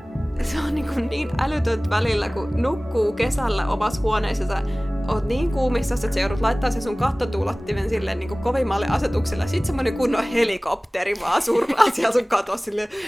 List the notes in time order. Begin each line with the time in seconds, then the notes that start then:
Already playing: F#3 D4 E4 B4 E5
0.15 D2, kick, closed hi-hat
0.39 clap, closed hi-hat
0.86 closed hi-hat
0.94 closed hi-hat
1.02 closed hi-hat
1.10 closed hi-hat
1.33 D2 A3 C#5, kick, closed hi-hat
1.57 D2
1.80 F#2, closed hi-hat
2.04 D2, kick, closed hi-hat
2.16 closed hi-hat
2.28 clap, closed hi-hat
2.51 D2
2.75 closed hi-hat
2.83 closed hi-hat
2.91 closed hi-hat
2.99 closed hi-hat
3.22 F#1 G#3 C#4 G#4 E5, kick, closed hi-hat
3.69 A1, closed hi-hat
3.93 F#1, kick, closed hi-hat
4.17 clap, closed hi-hat
4.64 closed hi-hat
4.72 closed hi-hat
4.80 closed hi-hat
4.88 closed hi-hat
5.11 F#1 F#5, kick, closed hi-hat
5.35 F#1
5.59 closed hi-hat
5.82 F#1, kick, closed hi-hat
6.06 clap, closed hi-hat
6.29 F#1
6.53 closed hi-hat
6.61 closed hi-hat
6.69 closed hi-hat
6.77 closed hi-hat
7.00 D2 F#3 D4 E4 B4 E5, kick, closed hi-hat
7.36 F#2
7.48 closed hi-hat
7.71 D2, kick, closed hi-hat
7.95 clap, closed hi-hat
8.42 closed hi-hat
8.50 closed hi-hat
8.58 closed hi-hat
8.66 closed hi-hat
8.89 D2 F#4, kick, closed hi-hat
9.13 D2
9.36 F#2, closed hi-hat
9.60 D2, kick, closed hi-hat
9.72 closed hi-hat